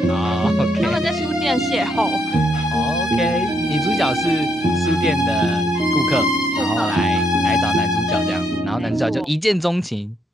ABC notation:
X:1
M:6/8
L:1/8
Q:3/8=52
K:Dblyd
V:1 name="Violin section"
d2 e f2 g | a3 g3 | a3 c'2 b | a3 e z2 |]
V:2 name="Felt piano"
F,, A, F, E D E | E,, B, B,, E D E | F,, D F, E D E | F,, D F, E D E |]